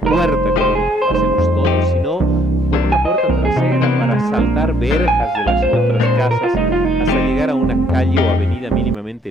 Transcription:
0.02 F1 G3 A3 D#4
0.06 C5
0.56 F3 A3 D#4 G4
0.61 C5
0.75 G#4
1.02 C5
1.10 F1 G3 A3 D#4
1.15 C5
1.38 F2
1.65 F3 A3 D#4 G4
2.20 C2 E3 A#3 D4
2.73 C3 E3 A#3 D4
2.92 G#5
3.05 D#5
3.18 C5
3.28 C2 E3 A#3 C4 A#4
3.45 G#4
3.56 C3 D#4
3.72 C4
3.82 C3 E3 A#3 B3 D4
4.01 A#3
4.11 G#3
4.37 A#1 G#3 A#3 C4 D4
4.91 A#2 G#3 C4 D4
5.08 G#5
5.20 F5
5.35 G#5
5.46 A#1 G#3 C4 F4 F5
5.62 C5
5.73 A#2 B4
5.91 A#4
6.00 A#2 G#3 C4 D4 C5
6.17 B4
6.31 A#4
6.43 F4
6.54 F1 G3 A3 D#4
6.72 F4
6.85 D#4
7.07 F3 A3 D#4 G4
7.12 C4
7.62 F1 G3 A3 C4
7.89 F2
8.17 F3 A3 D#4 G4
8.70 F1 G3 A3 C4

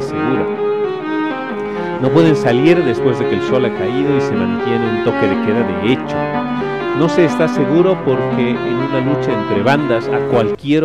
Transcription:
0.09 D#3
0.35 G#3
0.57 G#4
0.84 F#4
1.03 D#4
1.31 C4
1.52 G#3
1.76 F3
2.00 C#3
2.27 G#3
2.49 F#4
2.75 F4
2.98 C#3
3.24 F4
3.48 G#3
3.76 F#4
4.04 C#3
4.35 A#3
4.59 G4
4.85 F4
5.09 C#4
5.33 A#3
5.58 G3
5.84 D#3
6.06 D3
6.34 B3
6.61 G4
6.80 F4
7.04 D4
7.28 B3
7.55 G3
7.77 E3
8.05 C3
8.30 A#3
8.55 F4
8.80 E4
9.05 C3
9.29 E4
9.55 A#3
9.78 F4
10.04 C#3
10.32 G#3

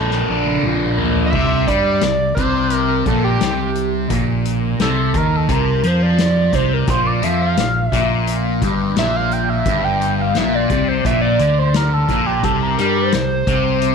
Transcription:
Already playing: A#1 A#2 A#3 D4 A4
0.10 snare
0.29 A#1 D4
0.45 high tom
0.63 A#1 F3, mid tom
0.98 A#3, floor tom
1.15 floor tom
1.26 D#5 E5
1.33 C2 C3, kick, crash
1.67 G2 G3 D5, kick, closed hi-hat
2.01 C2 C3, snare, closed hi-hat
2.35 C2 C3 C5, kick, closed hi-hat
2.70 closed hi-hat
2.88 A#4
3.06 A#1 A#2 A4, kick, closed hi-hat
3.24 G4
3.41 C2 C3, snare, closed hi-hat
3.75 closed hi-hat
4.10 A#1 A#2, kick, closed hi-hat
4.45 closed hi-hat
4.79 C2 C3 A4, snare, closed hi-hat
5.14 D#2 D#3 A#4, kick, closed hi-hat
5.36 A4
5.49 C2 C3 A#4, kick, closed hi-hat
5.83 F2 F3 C5, closed hi-hat
6.02 D5
6.18 snare, closed hi-hat
6.53 C2 C3 C5, kick, closed hi-hat
6.73 A#4
6.87 A#1 A#2 C5, kick, closed hi-hat
7.06 D5
7.23 F2 F3 E5, closed hi-hat
7.42 F5
7.57 A#1 A#2, snare, closed hi-hat
7.88 E5
7.92 A#1 A#2, kick, closed hi-hat
8.27 closed hi-hat
8.62 G1 G2, kick, closed hi-hat
8.95 A#1 A#2 E5, snare, closed hi-hat
9.16 F5
9.31 G5, closed hi-hat
9.49 E5
9.66 G1 G2, kick, closed hi-hat
9.84 G5
10.01 closed hi-hat
10.21 F5
10.35 A#1 A#2 E5, snare, closed hi-hat
10.55 D5
10.70 C2 C3, kick, closed hi-hat
10.88 C5
11.05 A#1 A#2 E5, kick, closed hi-hat
11.21 D5
11.39 D2 D3, closed hi-hat
11.59 C5
11.74 A#4, snare, closed hi-hat
11.93 A4
12.09 A#1 A#2, kick, snare, closed hi-hat
12.26 G4
12.43 C2 C3 A4, kick, closed hi-hat
12.63 A#4
12.78 G2 G3, closed hi-hat
12.97 C5
13.12 C2 C3, snare, closed hi-hat
13.47 C2 C3, kick, closed hi-hat
13.82 closed hi-hat

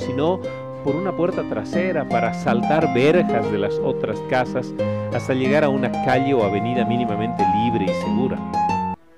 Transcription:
Already playing: G2
0.01 B3 F4 B4
0.44 C3 C5
0.87 C4 C5
1.32 D#4 D5
1.73 G3 D#5
2.11 F3 F5
2.46 G#3
2.63 G5
2.81 C4 F5
3.14 G#3
3.29 G#4
3.43 D#3 A#4
3.79 G3
4.13 D#4
4.46 G3
4.79 G#2 C5
5.12 D#3 C#5
5.44 G#3 D#5
5.77 D#3
5.94 G5
6.09 A#2 F5
6.40 F3 F5
6.75 G#3
7.08 F3
7.39 F2 G#5
7.71 F3
7.87 C5
8.03 G#3 A#5
8.37 F3
8.53 G#5
8.69 F#2 A5

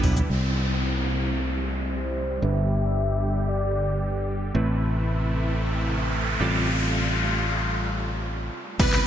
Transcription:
Already playing: D3 G3 B3 D4 E4 B4
0.03 B1, floor tom, open hi-hat, shaker
0.17 closed hi-hat, floor tom, shaker
0.30 C2 C3 G3 C4 E4 C5, downlifter
1.89 C5
2.42 G1 D3 G3 B3 D4 G4 B4 E5
3.49 D5
4.54 A1 C3 A3 C4 E4 B4, noise sweep
6.40 A1 G3 C4 F4 A4
8.79 C2 G3 B3 C4 E4 B4, kick, closed hi-hat, crash, impact, shaker
8.93 clap, closed hi-hat, shaker

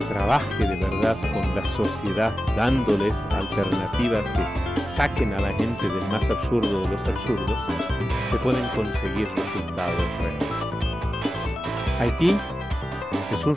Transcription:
Already playing: A1 E2 E3 G3 E4
0.00 B3 A4
0.19 D2 G4 B4, kick, closed hi-hat
0.29 E5
0.39 G1 A2 C5, snare, closed hi-hat
0.51 G4
0.61 F1 F2 F5, kick, closed hi-hat
0.72 G#4
0.82 F1 G#3 C5, kick, snare, closed hi-hat
0.92 F4
1.02 F3 G4, snare, closed hi-hat
1.13 F4
1.23 D2 C4 G#4, kick, snare, closed hi-hat
1.34 F4
1.43 C2 C3 G#4, kick, closed hi-hat
1.64 F1 G#3 C5, kick, snare, closed hi-hat
1.75 B4
1.84 C4 C5, snare, closed hi-hat
1.96 G#4
2.05 B1 C5, closed hi-hat
2.10 G4
2.18 D5
2.26 F1 F2, closed hi-hat
2.38 C5
2.48 A1 A2 G4, kick, closed hi-hat
2.58 D5
2.68 A1 G3 C5, kick, closed hi-hat
2.78 B4
2.88 E3 C5, snare, closed hi-hat
3.00 B4
3.10 G1 B3 G4, kick, closed hi-hat
3.30 E2 A4, kick, closed hi-hat
3.41 C5
3.50 A1 G3 G4, snare, closed hi-hat
3.63 C5
3.71 B3 A4, snare, closed hi-hat
3.93 D2 G4 B4, kick, closed hi-hat
4.04 E5
4.14 C2 A2 C5, closed hi-hat
4.26 G4
4.35 F1 F2 F3 A3 C4 F5, kick, closed hi-hat
4.39 E4
4.46 A4
4.55 F1 A3 C5, kick, snare, closed hi-hat
4.66 F4
4.76 F3 G4, snare, closed hi-hat
4.86 F4
4.96 E1 C4 A4, kick, closed hi-hat
5.07 F4
5.17 C2 C3 A4, kick, closed hi-hat
5.38 F1 A3 C5, kick, snare, closed hi-hat
5.50 B4
5.59 C4 C5, snare, closed hi-hat
5.70 A4
5.79 A1 E4 C5, snare, closed hi-hat
5.90 D5
6.00 F2 G2, snare, closed hi-hat
6.11 C5
6.22 C2 C3 G4, kick, closed hi-hat
6.31 D5
6.43 C2 B3 C5, kick, closed hi-hat
6.52 B4
6.63 E3 C5, snare, closed hi-hat
6.74 B4
6.84 B1 D4 G4, kick, snare, closed hi-hat
7.05 G2 A4, kick, closed hi-hat
7.16 B4
7.24 C2 B3 G4, closed hi-hat
7.38 C5
7.48 D4 A4, kick
7.68 E2 E4 B4, snare
7.79 E5, snare
7.90 C2 C3 C5, kick
8.00 G4, floor tom
8.09 C2 C3 E3 G3 C4 E4 B4, kick, crash
8.14 E4
8.31 B3 D5, muted overdriven electric guitar stroke, kick, snare, closed hi-hat
8.41 C2 B4
8.51 E3 G3 C4 E4 D5, snare, closed hi-hat
8.63 G5
8.72 C2 E3 C5, muted overdriven electric guitar stroke, closed hi-hat
8.85 G4
8.94 D4 B4, muted overdriven electric guitar stroke, kick, closed hi-hat
9.05 C2 G4
9.15 B3, muted overdriven electric guitar stroke, snare, closed hi-hat
9.25 C5
9.36 G2 E3 G3 C4 E4 A4, snare, closed hi-hat
9.47 G4
9.57 E2 B4, muted overdriven electric guitar stroke, closed hi-hat
9.68 D5
9.77 C3 E3 G3 C4 E4 C5, closed hi-hat
9.87 A#1 G4
9.98 A1 A2 E3 A3 C4 E4 C5, kick, closed hi-hat
10.11 G4
10.19 D2 G3 B4, muted overdriven electric guitar stroke, kick, snare, closed hi-hat
10.30 B4
10.40 E3 A3 C4 E4 A4, snare, closed hi-hat
10.50 A1 E5
10.61 E3 D5, muted overdriven electric guitar stroke, closed hi-hat
10.72 A1 B4
10.81 C5, muted overdriven electric guitar stroke, kick, closed hi-hat
10.85 B3
10.93 B4
11.02 A1 G3, muted overdriven electric guitar stroke, kick, closed hi-hat
11.13 C5
11.22 E3 A3 C4 E4 B4, snare, closed hi-hat
11.27 E2
11.34 A1 C5
11.44 A4, muted overdriven electric guitar stroke, kick, snare, closed hi-hat
11.56 E5
11.64 A1 A2 E3 A3 C4 E4 C5, snare, closed hi-hat
11.68 E4
11.77 G4 E5
11.86 C2 C3 G3 C4 E4 B4, kick, closed hi-hat
12.07 B3 D5, muted overdriven electric guitar stroke, kick, closed hi-hat
12.19 C2 B4
12.28 C3 G3 C4 E4 D5, snare, closed hi-hat
12.39 G5
12.49 C2 E3 C5, muted overdriven electric guitar stroke, closed hi-hat
12.61 G4
12.70 D4 B4, muted overdriven electric guitar stroke, kick, snare, closed hi-hat
12.82 C2 G4
12.92 B3, muted overdriven electric guitar stroke, snare, closed hi-hat
13.02 C5
13.12 G2 C3 G3 C4 E4 A4, snare, closed hi-hat
13.16 G2
13.23 G4
13.33 E2 B4, muted overdriven electric guitar stroke, closed hi-hat
13.44 D5

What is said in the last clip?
trabaje de verdad con la sociedad dándoles alternativas que saquen a la gente del más absurdo de los absurdos, se pueden conseguir resultados reales. Haití es un